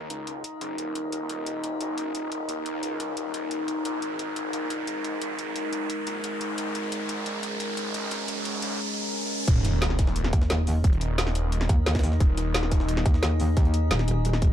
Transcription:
Already playing: D#4 A#4 D#5, riser
0.10 C#2, closed hi-hat
0.27 closed hi-hat
0.44 closed hi-hat
0.61 F#1, closed hi-hat
0.78 D#1, closed hi-hat
0.95 closed hi-hat
1.12 D#1, closed hi-hat
1.29 D#1, closed hi-hat
1.46 closed hi-hat
1.64 closed hi-hat
1.81 F#1, closed hi-hat
1.98 closed hi-hat
2.15 D#1, closed hi-hat
2.32 closed hi-hat
2.49 D#2, closed hi-hat
2.66 closed hi-hat
2.83 C#2, closed hi-hat
3.00 closed hi-hat
3.17 D#1, closed hi-hat
3.34 D#1, closed hi-hat
3.51 closed hi-hat
3.68 closed hi-hat
3.85 A#1, closed hi-hat
4.02 G#1 G#3, closed hi-hat
4.19 closed hi-hat
4.36 closed hi-hat
4.53 A#1, closed hi-hat
4.70 closed hi-hat
4.87 G#1, closed hi-hat
5.04 closed hi-hat
5.22 G#1, closed hi-hat
5.39 closed hi-hat
5.56 F#1, closed hi-hat
5.73 closed hi-hat
5.90 closed hi-hat
6.07 A#1, closed hi-hat
6.24 G#1, closed hi-hat
6.41 closed hi-hat
6.58 G#1, closed hi-hat
6.75 G#1 C#4, closed hi-hat
6.92 closed hi-hat
7.09 closed hi-hat
7.26 A#1, closed hi-hat
7.43 closed hi-hat
7.60 G#1, closed hi-hat
7.77 closed hi-hat
7.94 G#1, closed hi-hat
8.11 closed hi-hat
8.28 F#1, closed hi-hat
8.45 closed hi-hat
8.62 A#1, closed hi-hat
9.48 D#1 D#4 A#4 D#5, kick, closed hi-hat, crash, sub drop
9.65 snare, closed hi-hat
9.82 snare, closed hi-hat
9.90 snare
9.99 kick, snare, closed hi-hat
10.07 snare
10.16 closed hi-hat
10.24 snare
10.33 D#2, kick, closed hi-hat
10.42 snare
10.50 snare, closed hi-hat
10.67 open hi-hat
10.84 D#1, kick, closed hi-hat
10.93 closed hi-hat
11.01 closed hi-hat
11.18 snare, closed hi-hat
11.27 snare
11.35 closed hi-hat
11.52 closed hi-hat
11.61 snare
11.69 D#2, kick, closed hi-hat
11.86 snare, closed hi-hat
11.95 kick, snare, closed hi-hat
11.99 snare, closed hi-hat
12.03 snare, closed hi-hat, open hi-hat
12.12 snare
12.20 D#1 G#4, kick, closed hi-hat
12.37 snare, closed hi-hat
12.54 snare, closed hi-hat
12.63 snare
12.71 kick, snare, closed hi-hat
12.80 snare
12.89 closed hi-hat
12.97 snare
13.06 D#2, kick, closed hi-hat
13.14 snare
13.23 snare, closed hi-hat
13.40 open hi-hat
13.57 D#2, kick, closed hi-hat
13.65 closed hi-hat
13.74 closed hi-hat
13.91 D#1, snare, closed hi-hat
13.99 snare
14.08 closed hi-hat
14.25 closed hi-hat
14.33 snare
14.42 kick, closed hi-hat

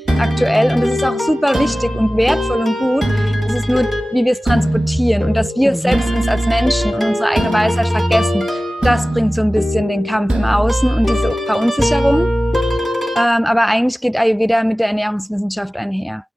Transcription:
0.08 D#2 D#3 G4, riq
0.16 G4
0.24 G4
0.31 G4
0.38 G4
0.46 G4
0.55 G4
0.62 G4
0.70 G4
0.77 G4
0.82 A#3 D#4 G4
0.91 G4
0.99 G4
1.19 A#4
1.47 D5
1.54 A#1 A#3 C5, riq
2.27 A#3 D#4 G4 C5
2.66 A#4
3.01 G#1 G#3 G#4, riq
3.09 G#4
3.17 G#4
3.27 G#4
3.33 G#4
3.42 G#4
3.49 G#4
3.55 G#4
3.63 G#4
3.69 G#4
3.75 G#4 A#4 C5
3.83 G#4
3.92 G#4
4.46 D#2 D#3, riq
5.20 G#4 A#4 C5
5.91 A#1 A#3 F4, riq
5.98 F4
6.06 F4
6.16 F4
6.23 F4
6.30 F4
6.37 F4
6.43 F4
6.50 F4
6.58 F4
6.65 F4 A#4 D5
6.73 F4
6.81 F4
7.01 G#4
7.36 F2 F3 A#4, riq
7.44 A#4
7.52 A#4
7.60 A#4
7.68 A#4
7.76 A#4
7.83 A#4
7.90 A#4
7.99 A#4
8.10 F4 A#4 D5 F5
8.41 F5
8.48 D#5
8.82 D#2 D#3, riq
9.56 A#3 D#4 G4
10.29 A#1 A#3, riq
10.70 C5
11.04 D4 D#4 G4 D5, riq
11.14 D5
11.22 D5
11.30 D5
11.37 D5
11.46 D5
11.54 D5
11.62 D5
11.68 D5
11.79 A#1 A#3 A#4
12.53 F4 A#4 C5
12.62 C5
12.70 C5
12.79 C5
12.85 C5
12.94 C5
13.01 C5
13.07 C5
13.16 C5

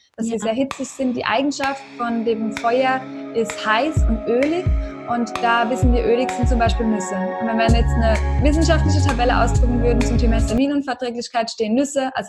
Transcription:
0.25 C#4
0.57 E5
0.71 finger snap
0.78 G#4
1.33 D#5
1.64 finger snap
2.57 finger snap
3.50 finger snap
3.96 F#4, kick
4.07 C#5
4.43 finger snap
4.59 G#5
4.66 kick
5.03 A#5
5.36 finger snap
5.82 kick
6.29 finger snap
6.43 kick
6.66 kick
7.69 C#2 C#4, kick, shaker
8.07 G#4
8.15 finger snap, shaker
8.39 kick
8.53 shaker
8.62 D#5, shaker
8.85 F#2
8.99 E5, shaker
9.09 G#1, finger snap, shaker
9.55 kick, shaker
10.01 finger snap, shaker
10.16 kick
10.39 kick, shaker
10.48 shaker

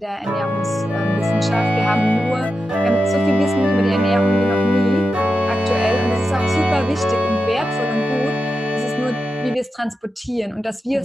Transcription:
0.24 A2 C#3 E3 A3 C#4 E4 D5
0.31 C#5
0.89 D5
1.20 E5
1.51 F#5
2.42 E5
2.69 G2 G3 B3 D4 G4 E5
2.74 D4
3.64 D5
3.91 G3 B3 D4 G4 B4
5.13 F#2 A3 F#4 A4 C#5
5.17 A3
5.77 D5
6.10 E5
6.34 A3 F#4 A4
6.38 A3 F#5
6.95 A3 F#4 A4
6.99 A3 C#5
7.57 A3 F#4 A4
7.61 D3 D5

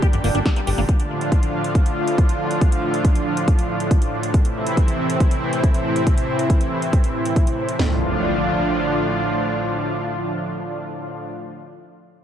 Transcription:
Already playing: A#2 D3 G3 D4 G4
0.02 G4, kick, closed hi-hat
0.13 G1 D3, closed hi-hat
0.24 G1 A#3, open hi-hat
0.35 G1 D4, closed hi-hat
0.46 D4, kick, snare, closed hi-hat
0.56 A#3, closed hi-hat
0.67 G1 G4, open hi-hat
0.78 G1 A#3, open hi-hat
0.89 A2 D3 F3 F4, kick, closed hi-hat
1.00 closed hi-hat
1.21 closed hi-hat
1.32 kick, closed hi-hat
1.43 closed hi-hat
1.64 closed hi-hat
1.75 kick, closed hi-hat
1.86 closed hi-hat
2.07 closed hi-hat
2.18 kick, closed hi-hat
2.29 closed hi-hat
2.51 closed hi-hat
2.61 kick, closed hi-hat
2.72 closed hi-hat
2.94 closed hi-hat
3.05 kick, closed hi-hat
3.15 closed hi-hat
3.37 closed hi-hat
3.48 kick, closed hi-hat
3.59 closed hi-hat
3.80 closed hi-hat
3.91 kick, closed hi-hat
4.02 closed hi-hat
4.23 closed hi-hat
4.34 C3 E3 C4 E4, kick, closed hi-hat
4.45 closed hi-hat
4.67 closed hi-hat
4.77 kick, closed hi-hat
4.88 closed hi-hat
5.10 closed hi-hat
5.20 kick, closed hi-hat
5.31 closed hi-hat
5.53 closed hi-hat
5.64 kick, closed hi-hat
5.74 closed hi-hat
5.96 closed hi-hat
6.07 kick, closed hi-hat
6.18 closed hi-hat
6.39 closed hi-hat
6.50 kick, closed hi-hat
6.61 closed hi-hat
6.82 closed hi-hat
6.93 kick, closed hi-hat
7.04 closed hi-hat
7.25 closed hi-hat
7.36 kick, closed hi-hat
7.47 closed hi-hat
7.69 closed hi-hat
7.79 A2 D3 F3 D4 F4, snare, floor tom, impact

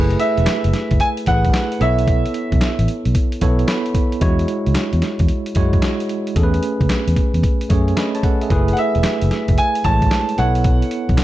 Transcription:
Already playing: F#1 A3 E4 G#4 B4
0.10 closed hi-hat
0.20 E5, closed hi-hat
0.37 E1, closed hi-hat
0.46 snare, clap, closed hi-hat
0.64 F#1, closed hi-hat
0.73 snare, closed hi-hat
0.91 F#1, kick, closed hi-hat
1.00 G#5, closed hi-hat
1.17 closed hi-hat
1.26 A1 A3 E4 G#4 B4 F#5, kick, closed hi-hat
1.45 kick, closed hi-hat
1.54 snare, clap, closed hi-hat
1.72 closed hi-hat
1.80 B1 B3 E4 A4 C#5 E5, closed hi-hat
1.99 closed hi-hat
2.08 kick, closed hi-hat
2.26 closed hi-hat
2.34 closed hi-hat
2.52 B1, kick, closed hi-hat
2.61 snare, clap, closed hi-hat
2.79 A1, closed hi-hat
2.88 closed hi-hat
3.05 B1, closed hi-hat
3.15 kick, closed hi-hat
3.32 closed hi-hat
3.41 B1 B3 E4 A4 C#5, kick, closed hi-hat
3.59 closed hi-hat
3.68 B5, snare, clap, closed hi-hat
3.86 closed hi-hat
3.95 kick, closed hi-hat
4.12 closed hi-hat
4.21 E2 G#3 E4 F#4 C#5, kick, closed hi-hat
4.39 closed hi-hat
4.48 closed hi-hat
4.66 C#2, closed hi-hat
4.75 snare, clap, closed hi-hat
4.93 E2, closed hi-hat
5.02 snare, closed hi-hat
5.19 E2, kick, closed hi-hat
5.28 closed hi-hat
5.46 closed hi-hat
5.55 F#2 G#3 E4 F#4 C#5, kick, closed hi-hat
5.73 kick, closed hi-hat
5.82 snare, clap, closed hi-hat
6.00 closed hi-hat
6.09 closed hi-hat
6.27 closed hi-hat
6.36 E2 A3 C#4 G#4 A4, kick, closed hi-hat
6.43 B4
6.54 closed hi-hat
6.63 closed hi-hat
6.81 C#2, kick, closed hi-hat
6.90 snare, clap, closed hi-hat
7.08 E2, closed hi-hat
7.16 kick, closed hi-hat
7.34 E2, closed hi-hat
7.43 kick, closed hi-hat
7.61 closed hi-hat
7.70 F#2 A3 C#4 G#4 C#5, kick, closed hi-hat
7.88 closed hi-hat
7.97 D#5 B5, snare, clap, closed hi-hat
8.15 C#5 A5, closed hi-hat
8.23 A4 F#5, kick, closed hi-hat
8.41 G#4 E5, closed hi-hat
8.50 F#1 A3 E4 G#4 B4, kick, closed hi-hat
8.68 closed hi-hat
8.73 F#5, closed hi-hat
8.78 E5
8.95 E1, closed hi-hat
9.03 snare, clap, closed hi-hat
9.21 F#1, closed hi-hat
9.31 snare, closed hi-hat
9.48 F#1, kick, closed hi-hat
9.58 G#5, closed hi-hat
9.75 closed hi-hat
9.84 A1 G#3 E4 C#5 A5, kick, closed hi-hat
9.91 A3
10.02 kick, closed hi-hat
10.11 snare, clap, closed hi-hat
10.29 closed hi-hat
10.38 B1 B3 E4 A4 C#5 F#5, closed hi-hat
10.55 closed hi-hat
10.64 kick, closed hi-hat
10.82 closed hi-hat
10.91 closed hi-hat
11.09 B1, kick, closed hi-hat
11.18 snare, clap, closed hi-hat

